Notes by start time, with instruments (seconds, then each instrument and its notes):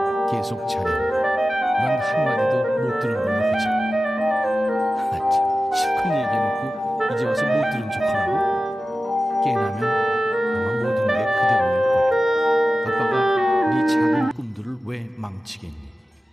Already playing: hammered dulcimer G3, clarinet G4
0.06 hammered dulcimer A#3 D4 G4
0.32 hammered dulcimer D3
0.57 hammered dulcimer A#3 D4 G4
0.83 hammered dulcimer C3, clarinet A4
0.98 clarinet A#4
1.09 hammered dulcimer C4 D#4 G4, clarinet C5
1.23 clarinet D5
1.36 hammered dulcimer C3, clarinet D#5
1.49 clarinet G5
1.61 hammered dulcimer C4 D#4 F#4, clarinet F#5
1.74 clarinet G5
1.86 hammered dulcimer G3, clarinet D#5
1.97 clarinet D5 D#5
2.11 hammered dulcimer A#3 D4 G4, clarinet D#5
2.26 clarinet D5
2.37 hammered dulcimer D3, clarinet C5
2.63 hammered dulcimer A#3 D4 A4, clarinet A#4
2.69 clarinet C5
2.77 clarinet A#4
2.89 hammered dulcimer D3, clarinet A4
3.03 clarinet A#4
3.14 hammered dulcimer A3 D4 F#4, clarinet C5
3.27 clarinet D5
3.39 hammered dulcimer A2, clarinet D#5
3.54 clarinet G5
3.65 hammered dulcimer A3 D4 F#4, clarinet F#5
3.79 clarinet G5
3.92 hammered dulcimer A2, clarinet D#5
4.05 clarinet D5
4.17 hammered dulcimer C4 D#4 A4, clarinet D#5
4.30 clarinet D5
4.43 hammered dulcimer A2, clarinet C5
4.68 hammered dulcimer C4 D#4 C5, clarinet A#4
4.94 hammered dulcimer C3
5.19 hammered dulcimer C4 D#4 G4
5.45 hammered dulcimer C3
5.70 hammered dulcimer C4 D#4 A#4, clarinet F#5
5.84 clarinet G5
5.96 hammered dulcimer G3
6.09 clarinet D#5
6.21 hammered dulcimer A#3 D4 G4, clarinet D5
6.48 hammered dulcimer D3
6.73 hammered dulcimer A#3 D4 G4
6.99 hammered dulcimer D3, clarinet A4
7.09 clarinet A#4 C5
7.24 hammered dulcimer A3 D4 F#4, clarinet C5
7.37 clarinet D5
7.49 hammered dulcimer A2, clarinet D#5
7.63 clarinet G5
7.73 hammered dulcimer A3, clarinet G5
7.77 hammered dulcimer D4 F#4
7.89 clarinet G5
8.00 hammered dulcimer G3, clarinet D#5
8.15 clarinet D5
8.27 hammered dulcimer A#3 D4 G4, clarinet G4
8.53 hammered dulcimer D3
8.78 hammered dulcimer A#3 D4 F#4
9.04 hammered dulcimer G3
9.29 hammered dulcimer A#3 D4 G4
9.55 hammered dulcimer D3, clarinet G4
9.80 hammered dulcimer A#3 D4 G4, clarinet A4
10.06 hammered dulcimer D3
10.31 hammered dulcimer A3 D4 F#4, clarinet A#4
10.57 hammered dulcimer A2
10.83 hammered dulcimer A3 D4 A4, clarinet C5
11.08 hammered dulcimer C3, clarinet D5
11.15 clarinet D#5
11.24 clarinet D5
11.34 hammered dulcimer C4 D#4 G4
11.59 hammered dulcimer C3, clarinet C5
11.84 hammered dulcimer C4 D#4 G4
12.10 hammered dulcimer D#3, clarinet A#4
12.35 hammered dulcimer A#3 D#4 G4
12.61 hammered dulcimer A#2
12.86 hammered dulcimer A#3 D#4 G4, clarinet A4
13.11 hammered dulcimer G3, clarinet G4
13.36 hammered dulcimer A#3 D4 G4, clarinet F#4
13.62 hammered dulcimer A#2, clarinet D#4
13.87 hammered dulcimer A#3 D4 A#4
14.12 hammered dulcimer D3, clarinet D4
14.20 clarinet C4
14.28 clarinet D4